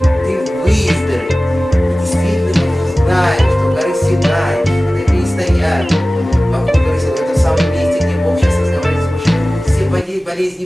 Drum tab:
HH |x-x-x-x-x-x-x-x-|x-x-x-x-x-x-x-x-|x-x-x-x-x-x-x-x-|
SD |----o-------o---|----o-o-----o---|----o-------o---|
BD |o--o----o-----o-|o-------o-o---o-|o--o----o-----o-|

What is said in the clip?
Ты выздоровеешь. И действительно мы знаем, что в горы Синай, когда евреи стояли, вокруг горы Синай, в этом самом месте, где Бог сейчас разговаривает с Моше, все болезни